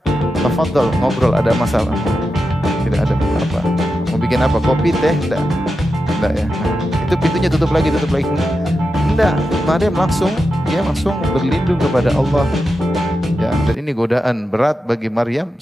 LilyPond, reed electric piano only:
\new Staff \with { instrumentName = "Reed electric piano" } { \time 4/4 \key g \dorian \tempo 4 = 105 << { r1 | r1 | r1 | r2 r8 e''8 f''4 |
r1 | r1 | } \\ { <bes c' f' a'>16 <bes c' f' a'>16 <bes c' f' a'>4 r2 <bes c' f' a'>8 | r8 <c' d' g' a'>8 r8 <c' d' g' a'>8 r16 <c' d' g' a'>4 r8. | <bes c' f' a'>16 <bes c' f' a'>16 <bes c' f' a'>4 r2 <bes c' f' a'>8 | r8 <c' d' g' a'>8 r8 <c' d' g' a'>8 r16 <c' d' g' a'>4 r8. |
<bes c' f' a'>16 <bes c' f' a'>16 <bes c' f' a'>4 r2 <bes c' f' a'>8 | r8 <c' d' g' a'>8 r8 <c' d' g' a'>8 r16 <c' d' g' a'>4 r8. | } >> }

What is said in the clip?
tafadhal ngobrol ada masalah. Tidak ada perlu apa. Mau bikin apa? Kopi, teh? Enggak. Enggak ya. Itu pintunya tutup lagi, tutup lagi. Enggak. Maryam langsung, dia langsung berlindung kepada Allah. Ya, dan ini godaan berat bagi Maryam.